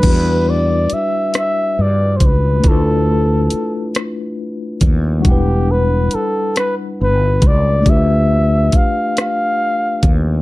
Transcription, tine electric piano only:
X:1
M:6/8
L:1/8
Q:3/8=46
K:Em
V:1 name="Tine electric piano"
[G,DEFB]6 | [A,DE=FB]6 | [G,DEBf]6 | [A,D=FGB]6 |]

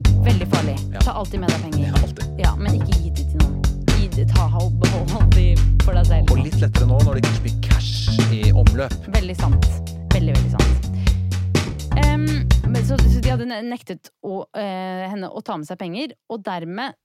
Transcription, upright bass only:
X:1
M:7/4
L:1/16
Q:1/4=125
K:Bm
V:1 name="Upright bass" clef=bass
G,,,2 G,, G,,2 G,,,6 G,,2 z F,,,2 D,, z D,,4 G,,, D,,4- D,, | F,,,4 F,,, z A,,,6- A,,, F,,,2 F,,,6 F,,,3 F,,, z ^G,,, z | A,,,2 A,, A,,2 A,,,6 A,,2 z G,,,2 E,, z E,,4 A,,, E,,4- E,, | B,,,4 B,,, z F,,6- F,, D,,2 B,,,6 B,,,3 B,,, z B,, z |]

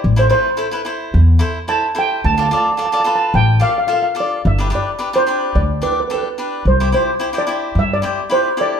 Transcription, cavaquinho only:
X:1
M:4/4
L:1/16
Q:"Swing 16ths" 1/4=109
K:C
V:1 name="Cavaquinho"
z [EAc] [EAB] z [EAc] [EAB] [EAc]2 z2 [EAc] z [EAc] z [EAc]2 | z [FAd] [FAd] z [FAd] [FAd] [FAB]2 z2 [FAd] z [FAe] z [FAd]2 | z [DGB] [DGB] z [DGB] [DGB] [DGB]2 z2 [DGd] z [DGA] z [DGB]2 | z [EGc] [EGc] z [EGc] [EGc] [EGc]2 z2 [EGc] z [EGB] z [EGA]2 |]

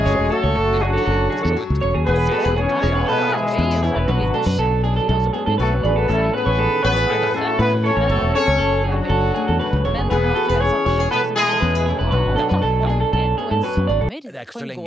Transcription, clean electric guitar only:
X:1
M:4/4
L:1/16
Q:1/4=119
K:Emix
V:1 name="Clean electric guitar"
c2 A c A2 G A A2 G A z2 c G | G2 A B G2 c B A2 G z3 G B | B2 A B A2 G A A2 G A B2 d A | A2 B c A2 c B A2 G A B2 A c |
c2 A c A2 G z A2 G A B2 c G | G2 A B G2 c G A2 G A B2 G B | B2 A B A2 G A A2 G A B2 d A |]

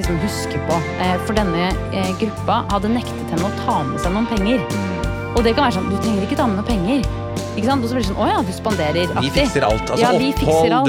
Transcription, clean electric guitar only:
X:1
M:4/4
L:1/8
Q:1/4=90
K:F
V:1 name="Clean electric guitar"
[F,,CA] C2 A E A E A | [F,,F] B, D F D F D F | [F,,F] B, D F D F D F | [F,,A] C E A E A E A |]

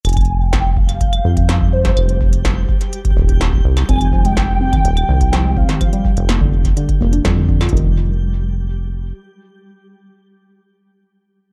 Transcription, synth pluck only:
X:1
M:4/4
L:1/16
Q:1/4=125
K:Fdor
V:1 name="Synth pluck" clef=bass
z16 | z16 | C E, F, A, z2 C E, z2 E, z F, A, C E, | F, G, z2 B, D, z2 D, z B, D G, D, D, F |
E,2 z12 z2 | z16 |]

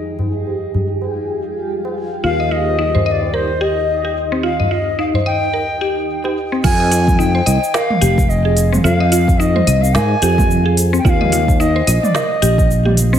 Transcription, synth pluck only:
X:1
M:4/4
L:1/16
Q:"Swing 16ths" 1/4=109
K:Fm
V:1 name="Synth pluck"
z16 | F e F z E c e2 B z G z2 G2 C | F e F z E c e2 B z G z2 G2 C | F e F z E c e2 B z G z2 A2 C |
F e F z E c e2 B z G z2 A2 C | F e F z E c e2 B z G z2 G2 C |]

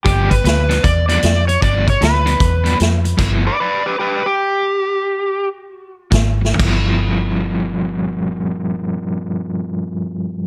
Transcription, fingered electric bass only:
X:1
M:4/4
L:1/8
Q:"Swing" 1/4=144
K:Gmix
V:1 name="Fingered electric bass" clef=bass
G,,,2 D,,2 E,,2 F,,2 | G,,,2 D,,2 E,,2 F,,2 | G,,,2 z6 | z6 _A,,,2 |
G,,,8- | G,,,8 |]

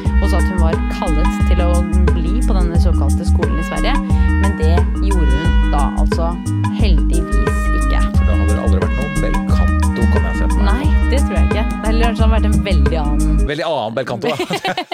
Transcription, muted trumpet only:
X:1
M:4/4
L:1/8
Q:"Swing 16ths" 1/4=89
K:D#phr
V:1 name="Muted trumpet"
A2 G4- G z | z2 c2 A2 z B- | B2 z3 d3 | c2 c2 d A2 B |
A G3 z4 |]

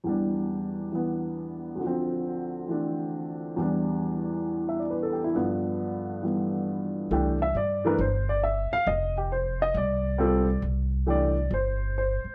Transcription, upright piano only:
X:1
M:4/4
L:1/16
Q:"Swing" 1/4=136
K:C
V:1 name="Upright piano"
z16 | z16 | z8 z2 e d B A G E | z16 |
z2 e2 d2 B2 c2 d2 e2 f2 | _e2 G2 c2 e2 d8 | z4 d4 c4 c4 |]
V:2 name="Upright piano" clef=bass
[E,,E,G,D]8 [E,B,]8 | [D,,D,F,C]8 [E,A,D]8 | [E,,E,G,D]16 | [G,,D,F,B,]8 [E,G,B,]8 |
[E,A,DG]2 z4 [E,A,D_B]2 z8 | z12 [G,CFA]2 z2 | z4 [E,A,DG]2 z8 z2 |]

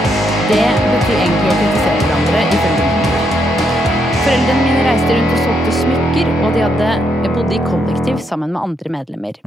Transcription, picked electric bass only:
X:1
M:4/4
L:1/8
Q:1/4=107
K:E
V:1 name="Picked electric bass" clef=bass
G,,,2 G,,, G,,, G,,, G,,, G,,, G,,, | E,,,2 E,,, E,,, E,,, E,,, E,,, E,,, | E,,,8- | E,,,8 |]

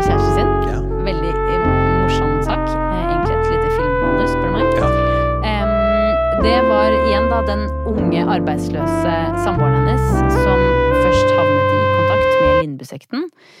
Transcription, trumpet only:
X:1
M:4/4
L:1/8
Q:"Swing" 1/4=76
K:C
V:1 name="Trumpet"
_A z =A4 _E F | A B2 c d z e2 | c4 z2 E F | A G B c4- c |]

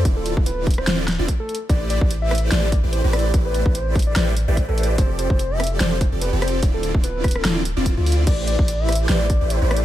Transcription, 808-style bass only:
X:1
M:4/4
L:1/16
Q:"Swing 16ths" 1/4=146
K:Am
V:1 name="808-style bass" clef=bass
D,,,3 D,,,4- D,,, D,,,3 D,,, z4 | A,,,3 A,,,4- A,,, A,,,3 A,,,2 A,,,3 | A,,,3 A,,,4- A,,, A,,,3 A,,,2 A,,,3 | F,,,3 F,,,4- F,,, F,,,3 F,,,2 F,,,3 |
D,,,3 D,,,4- D,,, D,,,3 D,,,2 D,,3 | A,,,3 A,,,4- A,,, A,,,3 A,,,2 A,,,3 |]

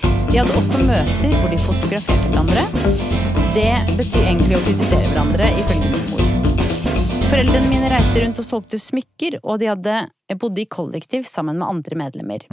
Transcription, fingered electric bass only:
X:1
M:4/4
L:1/16
Q:"Swing 16ths" 1/4=117
K:Gmix
V:1 name="Fingered electric bass" clef=bass
G,,,2 B,,, z G,,2 G,,,2 F,,, F,,,2 z F,,,2 z2 | G,,, B,,, F,,, F,,, z D,,2 z F,,,3 z F,,,4 | G,,,2 B,,, z G,,2 G,,,2 F,,, F,,,2 z F,,,2 z2 | G,,, B,,, F,,, F,,, z D,,2 z F,,,3 z C,,2 G,,,2 |
z16 |]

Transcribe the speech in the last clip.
De hadde også møter hvor de fotograferte hverandre. Det betyr egentlig å kritisere hverandre, ifølge min mor. Foreldrene mine reiste rundt og solgte smykker, og de hadde bodde i kollektiv sammen med andre medlemmer.